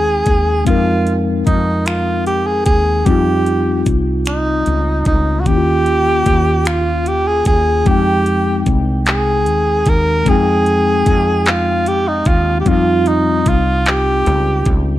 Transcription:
Already playing: fretless electric bass D#2, tine electric piano G#3 C4 D#4 G5, tenor saxophone G#4
0.26 fretless electric bass D#2, kick, closed hi-hat
0.65 fretless electric bass F2, tine electric piano G#3 C4 D#4, tenor saxophone F4, kick, closed hi-hat
0.70 tine electric piano A#4
1.07 closed hi-hat
1.47 fretless electric bass F2, tenor saxophone D#4, kick, closed hi-hat
1.86 tenor saxophone F4, finger snap, closed hi-hat
2.26 tenor saxophone G4, closed hi-hat
2.46 tenor saxophone G#4
2.65 fretless electric bass D#2, tenor saxophone G#4, kick, closed hi-hat
3.05 fretless electric bass F2, tine electric piano G3 C4 D#4, tenor saxophone G4, kick, closed hi-hat
3.11 tine electric piano F4
3.46 closed hi-hat
3.86 fretless electric bass C2, kick, closed hi-hat
4.26 tenor saxophone D#4, finger snap, closed hi-hat
4.66 fretless electric bass C#2, closed hi-hat
5.05 fretless electric bass C#2, tenor saxophone D#4, kick, closed hi-hat
5.40 tenor saxophone F#4
5.45 fretless electric bass D#2, tine electric piano D#3 A#3, tenor saxophone G4, kick, closed hi-hat
5.49 tine electric piano C#4 E4
5.57 tine electric piano F4
5.86 closed hi-hat
6.26 fretless electric bass D#2, kick, closed hi-hat
6.65 tenor saxophone F4, finger snap, closed hi-hat
7.06 tenor saxophone G4, closed hi-hat
7.27 tenor saxophone G#4
7.45 fretless electric bass D#2, tenor saxophone G#4, kick, closed hi-hat
7.85 fretless electric bass F2, tine electric piano G#3 C4 D#4, tenor saxophone G4, kick, closed hi-hat
7.91 tine electric piano G5
8.26 closed hi-hat
8.66 fretless electric bass C2, kick, closed hi-hat
9.06 tenor saxophone G#4, clap, closed hi-hat
9.46 fretless electric bass D#2, closed hi-hat
9.86 fretless electric bass D#2, tenor saxophone A#4, kick, closed hi-hat
10.25 fretless electric bass F2, tine electric piano G#3 C4 D#4, tenor saxophone G#4, kick, closed hi-hat
10.31 tine electric piano G5
10.66 closed hi-hat
11.06 fretless electric bass F2, kick, closed hi-hat
11.46 tenor saxophone F4, clap, closed hi-hat
11.86 tenor saxophone G4, closed hi-hat
12.08 tenor saxophone D#4
12.25 fretless electric bass D#2, tenor saxophone F4, kick, closed hi-hat
12.60 tenor saxophone G4
12.65 fretless electric bass F2, tine electric piano G3 C4, tenor saxophone F4, kick, closed hi-hat
12.69 tine electric piano D#4 F4
13.06 tenor saxophone D#4, closed hi-hat
13.46 fretless electric bass C2, tenor saxophone F4, kick, closed hi-hat
13.86 tenor saxophone G4, clap, closed hi-hat
14.26 fretless electric bass C#2, closed hi-hat
14.65 fretless electric bass C#2, kick, closed hi-hat

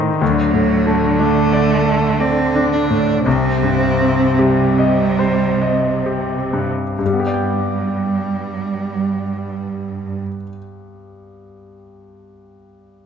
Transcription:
Already playing: cello section A2, grand piano A2 D#3 A3 D#4 A4 C5, harp A2 D#3 A3 D#4 A4 C5
0.21 grand piano D2, cello section D3, harp D3, cello F#3
0.54 grand piano A2, harp A3
0.86 grand piano A3, harp D4
1.18 cello A3, grand piano D4, harp D5
1.52 harp A4, grand piano D5
1.86 grand piano A4, harp D5
2.20 cello C4, harp A4, grand piano D5
2.55 harp D4, grand piano D4
2.73 cello D4
2.90 grand piano A2, harp A3
3.25 grand piano C2, cello section C3, harp C3, cello C4
3.63 grand piano G2, harp G3
4.00 harp C4, grand piano C4
4.38 cello G3, grand piano G4
4.78 grand piano D#5, harp D#5
5.19 grand piano C5, harp C5
5.62 grand piano D#5, harp D#5
6.06 harp C4, grand piano G4
6.53 grand piano G2, harp G3
6.99 grand piano G2, cello section G2, harp G2, cello G3
7.06 grand piano G3, harp G3
7.13 grand piano B3, harp B3
7.19 grand piano G4, harp G4
7.27 grand piano D5, harp D5
7.34 grand piano G5

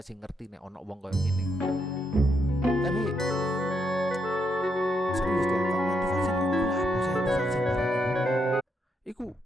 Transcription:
1.12 double bass section F#1, cello section F#2, harp F#2, triangle
1.29 harp C#3
1.45 harp C#4
1.62 viola section C#4, harp F#4, violin section F#4 A4
1.79 harp A4
1.96 harp F#4
2.13 double bass section C#2, cello section C#2, harp C#3
2.30 harp G#3
2.49 harp B3
2.66 viola section B3, clarinet F4, violin section F4 G#4, harp F4
2.84 harp G#4
3.01 harp F#2 F4
3.05 harp C#4, clarinet G#4
3.10 harp F#4
3.15 harp A4, clarinet B4, oboe A5
3.19 bassoon F#3, flute C#6, triangle
3.31 clarinet A4
3.58 clarinet B4
3.70 clarinet C#5
4.11 clarinet B4
4.23 clarinet A4
4.63 clarinet F#4
4.75 clarinet F#4
5.08 harp F#2
5.12 harp C#4, clarinet E4
5.17 harp G#4
5.21 harp B4, oboe B5
5.26 clarinet F4
5.64 clarinet F4
5.77 clarinet C#4
6.09 harp F#2
6.13 harp C#4, clarinet D4
6.18 harp F#4
6.22 harp A4
6.26 clarinet C#4, oboe A5
6.52 clarinet E4
6.76 clarinet F#4
7.10 harp B2
7.14 harp D4, clarinet A4
7.19 harp F#4
7.23 bassoon B2, harp B4, clarinet C#5
7.28 oboe F#5, flute B5
7.39 clarinet B4
7.65 clarinet C#5
7.77 clarinet D5
8.09 harp C3
8.14 harp D#4 F#4, clarinet C#5
8.23 bassoon C3, harp A4, clarinet C5
8.27 flute A5
8.52 clarinet G#4

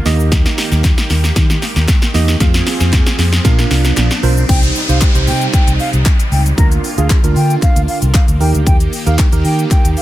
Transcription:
Already playing: supersaw synth A#3, riser
0.05 fingered electric bass D#2, supersaw synth D#3 G4, tine electric piano A#3 D#4 G4 D#5, snare, open hi-hat, shaker
0.20 shaker
0.32 kick, snare, closed hi-hat, shaker
0.45 snare, shaker
0.58 snare, open hi-hat, shaker
0.72 fingered electric bass D#2, snare, shaker
0.84 kick, snare, clap, closed hi-hat, shaker
0.98 snare, shaker
1.10 fingered electric bass D#2, snare, open hi-hat, shaker
1.24 snare, shaker
1.36 fingered electric bass D#3, kick, snare, closed hi-hat, shaker
1.50 snare, shaker
1.62 snare, open hi-hat, shaker
1.76 fingered electric bass D#2, snare, shaker
1.88 kick, snare, clap, closed hi-hat, shaker
2.02 snare, shaker
2.14 fingered electric bass E2, tine electric piano A#3 D#4 G4 D#5, snare, open hi-hat, shaker
2.28 snare, shaker
2.40 fingered electric bass F2, supersaw synth F3 C4 G#4, tine electric piano C4 F4 G#4 F5, kick, snare, closed hi-hat, shaker
2.54 snare, shaker
2.67 snare, open hi-hat, shaker
2.80 fingered electric bass F2, snare, shaker
2.93 kick, snare, clap, closed hi-hat, shaker
3.06 snare, shaker
3.19 fingered electric bass F2, snare, open hi-hat, shaker
3.33 snare, shaker
3.45 fingered electric bass A#2, supersaw synth F3 A#3 D4, tine electric piano D4 F4 A#4 F5, kick, snare, closed hi-hat, shaker
3.59 snare, shaker
3.71 fingered electric bass C2, snare, open hi-hat, shaker
3.84 snare, shaker
3.97 fingered electric bass A#1, snare, clap, closed hi-hat, shaker
4.11 snare, shaker
4.23 fingered electric bass B1, tine electric piano D4 F4 A#4 C5, open hi-hat, shaker
4.37 shaker
4.49 fingered electric bass C2, supersaw synth C3 G3 D#4, tine electric piano D#4 G4 C5, flute G5, kick, closed hi-hat, crash, downlifter, shaker
4.63 closed hi-hat, shaker
4.75 open hi-hat, shaker
4.89 fingered electric bass C2, tine electric piano D#4 G4 C5, flute F5, closed hi-hat, shaker
5.01 kick, clap, closed hi-hat, shaker
5.15 fingered electric bass C2, tine electric piano D#4 G4 C5, closed hi-hat, shaker
5.27 fingered electric bass C3, flute G5, open hi-hat, shaker
5.42 closed hi-hat, shaker
5.53 flute G5, kick, clap, closed hi-hat, shaker
5.67 fingered electric bass C2, closed hi-hat, shaker
5.79 flute F5, open hi-hat, shaker
5.93 fingered electric bass C2, closed hi-hat, shaker
6.06 kick, clap, closed hi-hat, shaker
6.20 closed hi-hat, shaker
6.32 fingered electric bass C#2, flute G5, open hi-hat, shaker
6.46 closed hi-hat, shaker
6.58 fingered electric bass D2, supersaw synth D3 A#3 F4, tine electric piano D4 F4 A#4, flute A#5, kick, closed hi-hat, shaker
6.72 closed hi-hat, shaker
6.84 open hi-hat, shaker
6.98 fingered electric bass D2, tine electric piano D4 F4 G#4, flute F5, closed hi-hat, shaker
7.10 kick, clap, closed hi-hat, shaker
7.24 fingered electric bass D2, tine electric piano D4 F4 A#4, closed hi-hat, shaker
7.36 fingered electric bass D3, flute G5, open hi-hat, shaker
7.50 closed hi-hat, shaker
7.62 flute F5, kick, clap, closed hi-hat, shaker
7.76 fingered electric bass D2, closed hi-hat, shaker
7.88 flute F5, open hi-hat, shaker
8.02 fingered electric bass C2, closed hi-hat, shaker
8.14 flute F5, kick, clap, closed hi-hat, shaker
8.28 fingered electric bass D2, closed hi-hat, shaker
8.40 fingered electric bass D#2, supersaw synth D#3 G4, tine electric piano D#4 G4 A#4, flute G5, open hi-hat, shaker
8.54 fingered electric bass D2, closed hi-hat, shaker
8.66 fingered electric bass D#2, flute G5, kick, closed hi-hat, shaker
8.80 closed hi-hat, shaker
8.93 open hi-hat, shaker
9.06 fingered electric bass D#2, tine electric piano D#4 G4 A#4, flute F5, closed hi-hat, shaker
9.19 kick, clap, closed hi-hat, shaker
9.32 fingered electric bass D#2, tine electric piano D#4 G4 A#4, closed hi-hat, shaker
9.45 fingered electric bass D#3, flute G5, open hi-hat, shaker
9.59 closed hi-hat, shaker
9.71 flute G5, kick, clap, closed hi-hat, shaker
9.85 fingered electric bass D#2, closed hi-hat, shaker
9.97 flute F5, open hi-hat, shaker

